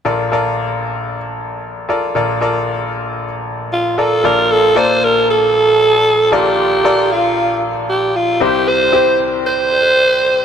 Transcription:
X:1
M:4/4
L:1/8
Q:1/4=115
K:Bblyd
V:1 name="Alto saxophone"
z8 | z6 F A | B A c B A4 | G3 F2 z G F |
G c2 z c4 |]
V:2 name="Grand piano"
[FABd] [FABd]3 z3 [FABd] | [FABd] [FABd]3 z3 [FABd] | [FABd]2 [B,FAd]3 z3 | [FABd]2 [FABd]3 z3 |
[CEGc]2 [CEGc]3 z3 |]
V:3 name="Grand piano" clef=bass
[B,,,B,,]8 | [B,,,B,,]8 | [B,,,B,,]8 | [B,,,B,,]8 |
[C,,C,]8 |]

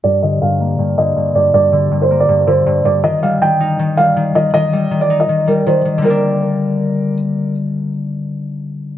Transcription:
X:1
M:4/4
L:1/16
Q:1/4=160
K:Gm
V:1 name="Felt piano"
d2 e2 f6 e4 d2 | d4- d c2 d3 c4 d2 | e2 f2 g6 f4 e2 | e4- e d2 e3 B2 c2 z2 |
B12 z4 | z16 |]
V:2 name="Harp" clef=bass
G,,2 D,2 G,,2 B,2 G,,2 D,2 G,,2 G,,2 | G,,2 D,2 G,,2 B,2 G,,2 D,2 G,,2 G,,2 | E,2 G,2 E,2 E2 E,2 G,2 E,2 E,2 | E,2 G,2 E,2 E2 E,2 G,2 E,2 E,2 |
[D,G,B,D]16- | [D,G,B,D]16 |]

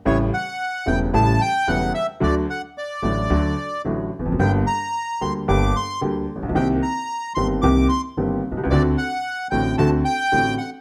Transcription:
X:1
M:4/4
L:1/16
Q:1/4=111
K:Dphr
V:1 name="Bandoneon"
^c2 ^f4 g2 a2 g2 f2 =e2 | d2 ^f2 d8 z4 | g2 b4 c'2 d'2 c'2 z4 | g2 b4 c'2 d'2 c'2 z4 |
d2 ^f4 g2 a2 g4 f2 |]
V:2 name="Upright piano" clef=bass
[A,,,A,,^C,G,A,=E]2 z4 [=E,,,=E,,C,G,A,E]2 [A,,,A,,C,G,A,E]2 z2 [E,,,E,,C,G,A,E]2 z2 | [D,,D,^F,A,^F]2 z4 [A,,,A,,D,F,A,F]2 [D,,D,F,A,F]2 z2 [A,,,A,,D,F,A,F]2 z/2 =E,,/2 =F,,/2 ^F,,/2 | [G,,,G,,D,G,B,G]2 z4 [D,,D,G,B,G]2 [G,,,G,,D,G,B,G]2 z2 [D,,D,G,B,G]2 z/2 A,,,/2 B,,,/2 =B,,,/2 | [C,,C,E,B,CG]2 z4 [G,,,G,,E,B,CG]2 [C,,C,E,B,CG]2 z2 [G,,,G,,E,B,CG]2 z/2 =B,,,/2 C,,/2 ^C,,/2 |
[D,,D,A,C^F]2 z4 [A,,,A,,D,A,CF]2 [D,,D,A,CF]2 z2 [A,,,A,,D,A,CF]2 z2 |]
V:3 name="Upright bass" clef=bass
A,,,3/2 z4 z/2 =E,,,3/2 z/2 A,,,3/2 z2 z/2 E,,,3/2 z2 z/2 | D,,3/2 z4 z/2 A,,,3/2 z/2 D,,3/2 z2 z/2 A,,,3/2 z =E,,,/2 F,,,/2 ^F,,,/2 | G,,,3/2 z4 z/2 D,,3/2 z/2 G,,,3/2 z2 z/2 D,,3/2 z A,,,/2 B,,,/2 =B,,,/2 | C,,3/2 z4 z/2 G,,,3/2 z/2 C,,3/2 z2 z/2 G,,,3/2 z =B,,,/2 C,,/2 ^C,,/2 |
D,,3/2 z4 z/2 A,,,3/2 z/2 D,,3/2 z2 z/2 A,,,3/2 z2 z/2 |]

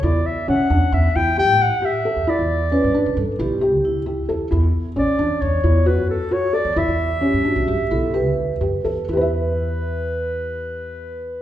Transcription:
X:1
M:5/4
L:1/16
Q:1/4=134
K:Edor
V:1 name="Clarinet"
d2 e2 f4 e2 g2 g2 f2 e4 | d8 z12 | z4 d4 c4 B2 A2 c2 d2 | e16 z4 |
B16- B4 |]
V:2 name="Vibraphone"
z16 z4 | z4 B2 B2 A2 G4 E6- | E2 z16 z2 | z4 G2 F2 G2 A2 B8 |
B16- B4 |]
V:3 name="Felt piano"
E4 C2 D4 E2 G4 G2 A2 | E4 C2 D4 E2 G4 G2 A2 | E4 C2 D4 E2 F4 F2 A2 | E4 C2 D4 E2 G4 G2 A2 |
[EGBe]16- [EGBe]4 |]
V:4 name="Upright bass" clef=bass
E,,2 z2 B,,, z E,, z E,,2 E,,3 A,,2 z4 E,, | z E,,4 G,, z B,,, G,, z B,,,3 D,,4- D,, E,, z | E,,2 z2 A,,, z E,, z E,,2 E,,3 F,,2 z4 E,, | E,, E,,4 G,, z B,,, G,, z B,,,3 D,,3 F,,2 E,,2 |
E,,16- E,,4 |]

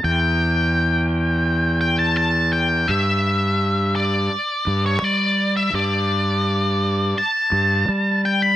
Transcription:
X:1
M:4/4
L:1/16
Q:1/4=84
K:Edor
V:1 name="Lead electric guitar"
g8- g2 g a a2 g2 | e6 d4- d c d3 e | d8 a6 g b |]
V:2 name="Fingered electric bass" clef=bass
E,,16 | G,,8 z2 G,,2 G,4 | G,,8 z2 G,,2 G,4 |]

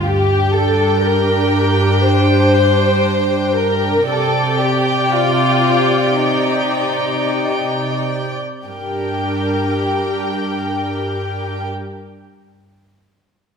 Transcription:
X:1
M:4/4
L:1/8
Q:1/4=53
K:Gm
V:1 name="Violin section"
g8 | g8 | g8 |]
V:2 name="Violin section"
G A B2 c3 B | A G F2 E3 z | G8 |]
V:3 name="Viola section"
[DG]8 | [Gd]8 | [DB]8 |]
V:4 name="Cello section" clef=bass
G,,8 | C,8 | G,,8 |]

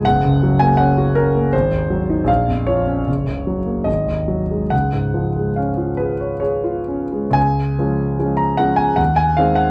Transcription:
X:1
M:3/4
L:1/16
Q:1/4=75
K:Db
V:1 name="Grand piano"
g3 a g2 B2 c4 | f2 d6 e4 | g4 f2 _c2 d4 | a4- a b g a g a f g |]
V:2 name="Grand piano" clef=bass
G,,, D,, G, B, D G D B, A,,, E,, G, E | B,,, F,, F, D G,,, D,, G, B, A,,, E,, G, A, | D,, A,, F, A, D F A d A F D A, | D,,2 [F,A,D]2 [F,A,D]2 [F,A,D]2 E,,2 [E,A,C]2 |]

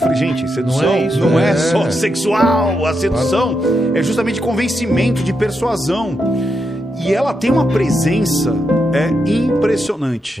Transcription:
X:1
M:6/8
L:1/8
Q:3/8=49
K:C
V:1 name="Felt piano"
e2 G B3 | d2 c B3 | c3 e2 d | c3 c2 B |]
V:2 name="Felt piano" clef=bass
C,3 [E,B,G]3 | F,,3 [C,A,E]3 | C,,3 [C,G,E]3 | C,, E, D, E, G,, D |]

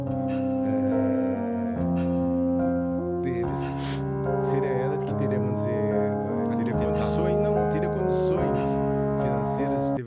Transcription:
X:1
M:4/4
L:1/8
Q:1/4=72
K:Dblyd
V:1 name="Grand piano"
G,,2 [B=e]2 F,,2 [cf]2 | D,,2 [Acf]2 A,,2 [Acf]2 | E,,2 [c_g]2 D,,2 [df]2 |]
V:2 name="French horn"
C3 B, C3 F | z G,3 A,3 B, | A,3 _G, A,3 D |]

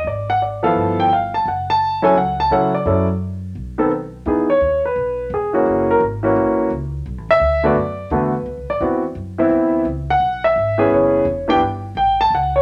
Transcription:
X:1
M:4/4
L:1/8
Q:"Swing" 1/4=171
K:F#m
V:1 name="Grand piano"
d f d ^e2 =g =f a | f a2 g f a f d- | d z6 z | z c2 B3 G2- |
G ^A z6 | z e2 d3 B2- | B d z6 | z f2 e3 c2- |
c =g z2 g a f c |]
V:2 name="Grand piano"
z3 [E,^E,B,A]3 z2 | z3 [F,CEA] z2 [F,CEA] z | [F,CEA] z4 [^D,B,=CA] z2 | [E,B,^DG] z6 [E,^A,CF]- |
[E,^A,CF]2 z [E,A,CF]3 z2 | z3 [D,A,B,F] z2 [D,A,B,F] z | z2 [E,B,=CF] z2 [E,B,CE]3 | z4 z [E,B,CG]3 |
z [E,B,D=G] z6 |]
V:3 name="Upright bass" clef=bass
G,,,4 =G,,,4 | F,,,4 C,,2 C,2 | F,,4 B,,,4 | E,,2 ^D,,2 B,,,2 E,,,2 |
F,,,2 G,,,2 ^A,,,2 C,,2 | (3B,,, A,,, F,,, D,,2 F,,2 E,,2 | (3D,, =C,, A,,, E,,2 F,,2 D,,2 | C,,2 B,,,2 G,,,2 F,,,2 |
E,,,2 =G,,,2 A,,,2 C,,2 |]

